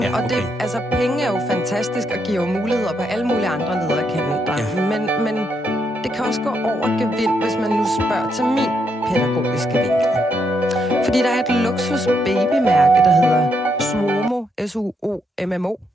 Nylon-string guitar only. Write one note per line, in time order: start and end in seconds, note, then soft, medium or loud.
0.00 2.07 B2 medium
0.91 1.49 B3 soft
0.91 1.50 D4 soft
0.91 1.50 F#4 soft
1.51 2.09 B3 soft
1.51 2.09 D4 soft
1.51 2.09 F#4 soft
2.11 4.43 F#2 medium
3.30 3.87 B3 soft
3.30 3.87 D4 soft
3.30 3.59 F#4 soft
3.60 3.87 E5 medium
3.88 4.45 B3 soft
3.88 4.46 D4 soft
3.88 4.46 F#4 soft
3.88 4.16 D5 medium
4.17 4.45 B4 medium
4.47 6.78 D3 medium
5.66 6.23 A3 soft
5.66 6.23 D4 soft
5.66 6.23 F#4 soft
6.25 6.81 A3 soft
6.25 6.82 D4 soft
6.25 6.82 F#4 soft
6.83 9.13 A2 medium
7.98 8.55 A3 soft
7.98 8.55 C#4 soft
7.98 8.55 E4 soft
8.58 9.14 A3 soft
8.58 9.15 C#4 soft
8.58 9.15 E4 soft
9.16 9.72 B2 medium
9.74 10.21 B3 soft
9.74 10.21 D4 soft
9.74 10.21 F#4 medium
10.33 10.89 F#2 medium
10.90 11.37 B3 soft
10.90 11.37 D4 soft
10.90 11.37 F#4 medium
11.49 12.05 F#2 medium
12.06 12.53 B3 soft
12.06 12.53 D4 soft
12.06 12.53 F#4 medium
12.64 13.21 F#2 medium
13.22 13.68 B3 soft
13.22 13.68 D4 soft
13.22 13.69 F#4 medium
13.79 14.28 D3 medium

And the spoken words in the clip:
Ja, Og okay. det, altså, penge er jo fantastisk og giver jo muligheder på alle mulige andre ledere kan der. Ja. Men, men det kan også gå over gevind, hvis man nu spørger til min pædagogiske vinkel. Fordi der er et luksus babymærke, der hedder Suomo, S-U-O-M-M-O,